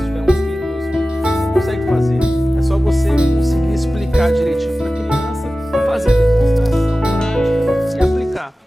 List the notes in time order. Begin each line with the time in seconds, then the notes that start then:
Already playing: A1 A3 C#4 E4
0.28 D2 G4, tambourine
0.62 E4
0.92 E4, tambourine
1.09 tambourine
1.24 G2 A4, tambourine
1.55 A2 G4
1.87 B2 F#4
2.19 C2 C3 E4, tambourine
2.55 C4
2.87 E4
3.09 D4
3.16 E3 B3 E4, tambourine
3.51 C4
3.83 B3
3.98 tambourine
4.13 D2 B4, tambourine
4.47 D4
4.79 E4, tambourine
4.95 tambourine
5.09 D3 A3 A4, tambourine
5.43 D4
5.73 A3 C#5
6.06 A1 A2 B4, tambourine
6.41 C#4
6.72 E4, tambourine
6.88 tambourine
7.02 E3 G3 A4, tambourine
7.21 A3
7.34 C#4 B4
7.67 A3 C#5
8.00 D2 F#4, tambourine